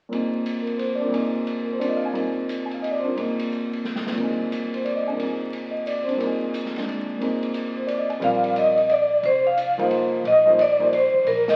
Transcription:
0.09 grand piano A#2 A#3 C4 D#4, ride
0.14 grand piano G#4
0.46 hi-hat pedal, ride
0.62 grand piano A#4
0.67 ride
0.78 grand piano C5, ride
0.95 grand piano C4 D5
1.00 grand piano D4 F4 A#4
1.08 grand piano A#2 A#3 C4 D#4
1.13 grand piano G#4, ride
1.47 ride
1.63 grand piano A#4
1.71 grand piano C5
1.79 grand piano C4 D4 F4 A#4 D5, hi-hat pedal, ride
1.89 grand piano D#5
1.97 grand piano F5
2.05 grand piano G#5
2.13 grand piano A#2 A#3 C4 D#4 G#4, ride
2.49 hi-hat pedal, ride
2.66 grand piano G#5
2.71 grand piano F5, ride
2.82 grand piano D#5, ride
2.91 grand piano D5
3.00 grand piano C4 C5
3.04 grand piano D4 F4 A#4
3.16 grand piano A#2 A#3 C4 D#4 G#4, ride
3.39 ride
3.52 hi-hat pedal
3.73 ride
3.85 snare
3.96 snare
4.07 snare
4.12 grand piano A#2 A#3
4.18 grand piano C4 D#4, kick, ride
4.23 grand piano G#4
4.52 hi-hat pedal, ride
4.74 grand piano C5, ride
4.85 grand piano D5, ride
4.96 grand piano D#5
5.06 grand piano C4 D4 G#4 G#5
5.14 grand piano A#2 A#3
5.19 grand piano C4 D#4, ride
5.25 grand piano G#4
5.53 ride
5.71 grand piano D#5
5.87 grand piano D5, hi-hat pedal, ride
6.03 grand piano C4 C5
6.08 grand piano D4 G#4, ride
6.15 grand piano A#2 A#3
6.20 grand piano C4 D#4, ride
6.26 grand piano G#4
6.54 hi-hat pedal, ride
6.65 snare
6.74 grand piano G#3 D4, snare, ride
6.89 ride
7.18 grand piano A#2 A#3 C4 D#4, ride
7.23 grand piano G#4
7.43 ride
7.54 hi-hat pedal, ride
7.76 grand piano C5
7.87 grand piano D5, hi-hat pedal, ride
7.98 grand piano D#5
8.10 grand piano G#5, ride
8.20 upright bass A#1, grand piano G3 C4 F4 A#4 D5, ride
8.24 vibraphone F5
8.44 ride
8.56 vibraphone D#5, hi-hat pedal, ride
8.77 ride
8.89 vibraphone D5, ride
9.23 upright bass F1, vibraphone C5, ride
9.47 vibraphone F5
9.57 hi-hat pedal, ride
9.78 grand piano F3 A#3 D#4 G#4 C5, ride
9.91 ride
10.24 upright bass A#1, ride
10.28 vibraphone D#5
10.45 grand piano F3 A#3 D#4 G#4 C5
10.59 vibraphone D5, hi-hat pedal, ride
10.79 grand piano F3 A#3 D#4 G#4 C5
10.93 vibraphone C5, ride
11.14 muted upright bass stroke, kick
11.24 upright bass A#1, vibraphone A#4, ride
11.48 vibraphone D#5, snare, ride

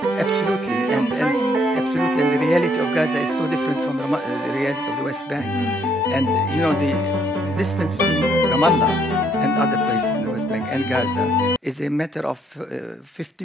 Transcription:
0.02 viola G3, violin B4 G5, cello B4
0.23 cello A4, violin D5 B5
0.45 cello G4, violin B4 G5
0.67 viola B3, cello F#4, violin B4 G5
0.89 cello A4, violin D5 B5
1.11 cello G4, violin B4 G5
1.22 cello C5
1.33 viola C4, cello B4, violin C5 G5
1.55 cello A4, violin E5 A5
1.76 cello G4, violin C5 G5
1.97 cello F#4, violin C5 A5
2.19 cello A4, violin D5 F#5
2.41 cello B4, violin C5 A5
2.62 viola B3, cello A4, violin D5 G5
2.84 cello G4
3.07 cello F#4
3.29 viola C4, cello E4, violin C5 G5
3.52 cello G4
3.75 cello E4
3.99 cello D4, viola D4, violin B4 G5
4.34 violin C5
4.68 viola D4, violin D5 B5
4.92 violin A5
5.15 violin G5
5.38 cello G2, viola B3, violin G4 G5
5.61 viola B3
5.83 viola B3, violin A4 A5
6.04 cello G2, viola B3, violin B4 B5
6.26 viola B3, violin A4 A5
6.48 viola B3, violin G4 G5
6.70 cello G2, viola F#3, violin D4 D5
6.92 viola F#3
7.14 viola F#3
7.35 cello G2, viola F#3
7.57 viola F#3
7.79 viola F#3
8.00 cello E2, viola G3, violin D5 D6
8.22 viola G3, violin C5 C6
8.42 viola G3, violin B4 B5
8.65 cello E2, viola G3, violin A4 A5
8.87 viola G3, violin G4 G5
9.10 viola G3, violin F#4 F#5
9.22 violin E4 E5
9.33 cello D2, viola A3, violin F#4 F#5
9.57 viola A3
9.80 viola A3
10.02 cello D2, viola A3, violin E4 E5
10.14 violin D4 D5
10.26 viola A3, violin C4 C5
10.37 violin D4 D5
10.49 viola A3, violin E4 E5
10.61 violin F#4 F#5
10.71 cello G2, viola B3, violin G4 G5
10.94 violin B4 B5
11.17 violin A4 A5
11.39 violin B4 B5

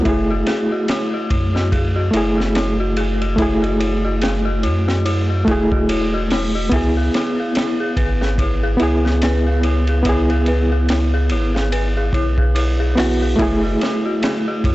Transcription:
0.02 sub bass F#1, reed electric piano A3 E4, synth bell E4, kick, ride
0.09 reed electric piano G#4
0.30 synth bell F#4
0.46 synth bell G#4, snare, ride
0.72 synth bell F#4
0.88 synth bell E4, snare, ride
1.14 synth bell F#4
1.30 sub bass F#2, synth bell E4, kick, ride
1.55 synth bell F#4, snare
1.72 synth bell G#4, kick, ride
1.95 synth bell F#4
2.11 sub bass F#1, reed electric piano A3 E4, synth bell E4, ride
2.17 reed electric piano G#4
2.38 synth bell F#4, snare
2.55 synth bell E4, snare, ride
2.80 synth bell F#4
2.97 synth bell G#4, ride
3.21 synth bell F#4, ride
3.36 reed electric piano A3 E4, synth bell E4, kick, ride
3.42 reed electric piano G#4
3.62 synth bell F#4, ride
3.79 synth bell E4, ride
4.04 synth bell F#4
4.21 synth bell G#4, snare, ride
4.45 synth bell F#4
4.63 sub bass F#2, synth bell E4, ride
4.88 synth bell F#4, snare
5.05 synth bell E4, ride
5.30 synth bell F#4
5.45 sub bass E1, reed electric piano A3 E4, synth bell G#4, kick, ride
5.51 reed electric piano G#4
5.72 synth bell F#4, kick
5.89 synth bell E4, ride
6.14 synth bell F#4
6.31 synth bell E4, snare, open hi-hat
6.55 synth bell F#4
6.69 sub bass C#2, reed electric piano B3 E4, synth bell B4, kick, ride
6.76 reed electric piano G#4
6.97 synth bell G#4
7.14 synth bell E4, snare, ride
7.40 synth bell G#4
7.55 synth bell E4, snare, ride
7.80 synth bell G#4
7.97 sub bass G#1, synth bell B4, kick, ride
8.21 synth bell G#4, snare
8.38 synth bell E4, kick, ride
8.63 synth bell G#4
8.77 reed electric piano B3 E4, ride
8.81 sub bass C#2, synth bell E4, reed electric piano G#4
9.05 synth bell G#4, snare
9.22 synth bell B4, snare, ride
9.47 synth bell G#4
9.63 synth bell E4, ride
9.87 synth bell G#4, ride
10.03 reed electric piano B3 E4, synth bell E4, kick, ride
10.09 reed electric piano G#4
10.30 synth bell G#4, ride
10.46 synth bell B4, ride
10.72 synth bell G#4
10.89 synth bell E4, snare, ride
11.14 synth bell G#4
11.29 sub bass G#1, synth bell E4, ride
11.55 synth bell G#4, snare
11.72 synth bell B4, ride
11.97 synth bell G#4
12.13 sub bass B1, synth bell E4, kick, ride
12.38 synth bell G#4, kick
12.55 synth bell E4, ride
12.80 synth bell G#4
12.95 reed electric piano B3 E4 F#4, synth bell B4, snare, open hi-hat
13.22 synth bell G#4
13.36 sub bass F#1, reed electric piano A3 E4, synth bell E4, kick, ride
13.42 reed electric piano G#4
13.63 synth bell F#4
13.81 synth bell E4, snare, ride
14.05 synth bell F#4
14.23 synth bell G#4, snare, ride
14.48 synth bell F#4
14.64 sub bass F#2, synth bell E4, kick, ride

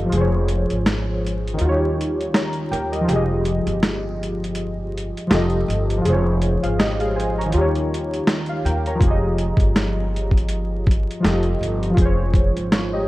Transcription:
Already playing: synth keys F3 F4 G4 A4 D#5 F5
0.05 synth keys F3 F4
0.12 upright bass F1, synth keys G#4, closed hi-hat
0.17 synth keys C5 C#5
0.48 closed hi-hat
0.70 upright bass G#1, closed hi-hat
0.86 snare, closed hi-hat
1.27 closed hi-hat
1.48 closed hi-hat
1.54 synth keys D#3 D#4
1.59 upright bass D#2, synth keys F4, closed hi-hat
1.65 synth keys F#4 C#5
1.71 synth keys G4
2.01 closed hi-hat
2.21 closed hi-hat
2.34 synth keys C#5 A#5, snare, closed hi-hat
2.53 closed hi-hat
2.71 upright bass D#2, synth keys A#4 G5, closed hi-hat
2.92 synth keys G4 D#5, closed hi-hat
3.01 synth keys F3 F4
3.08 upright bass F1, synth keys G4 G#4, closed hi-hat
3.16 synth keys D#5
3.45 closed hi-hat
3.67 upright bass G1, closed hi-hat
3.83 snare, closed hi-hat
4.23 closed hi-hat
4.44 closed hi-hat
4.55 closed hi-hat
4.98 closed hi-hat
5.17 closed hi-hat
5.27 upright bass F1, synth keys F3 F4 G4, snare
5.32 synth keys A4 D#5, closed hi-hat
5.50 closed hi-hat
5.68 upright bass G1, closed hi-hat
5.90 closed hi-hat
5.97 synth keys F3 F4
6.05 upright bass F1, synth keys G#4, closed hi-hat
6.09 synth keys C5 C#5
6.42 closed hi-hat
6.63 upright bass G#1, synth keys G#4 F5, closed hi-hat
6.79 synth keys G4 D#5, snare, closed hi-hat
7.00 synth keys G#4 F5, closed hi-hat
7.16 synth keys C5 G#5, closed hi-hat
7.38 synth keys C#5 A#5, closed hi-hat
7.46 synth keys D#3
7.50 synth keys D#4 F4, closed hi-hat
7.54 upright bass D#2, synth keys G4
7.61 synth keys C#5
7.75 closed hi-hat
7.94 closed hi-hat
8.14 closed hi-hat
8.27 snare, closed hi-hat
8.46 synth keys F5, closed hi-hat
8.65 upright bass D#2, synth keys A#4 G5, closed hi-hat
8.86 synth keys C#5 A#5, closed hi-hat
8.95 synth keys F3
8.99 upright bass F1, synth keys F4 G4, kick, closed hi-hat
9.07 synth keys G#4 D#5
9.38 closed hi-hat
9.57 upright bass G1, kick, closed hi-hat
9.76 snare, closed hi-hat
10.16 closed hi-hat
10.31 kick
10.37 closed hi-hat
10.49 closed hi-hat
10.87 kick
10.91 closed hi-hat
11.11 closed hi-hat
11.20 synth keys F3 F4
11.24 upright bass F1, synth keys G4 A4 D#5, snare, closed hi-hat
11.43 closed hi-hat
11.61 upright bass G1, closed hi-hat
11.83 closed hi-hat
11.90 synth keys F3 F4
11.97 upright bass F1, synth keys G#4, kick, closed hi-hat
12.02 synth keys C5 C#5
12.34 kick, closed hi-hat
12.56 upright bass G#1, closed hi-hat
12.72 synth keys F4 C#5, snare, closed hi-hat
12.93 synth keys G4 D#5

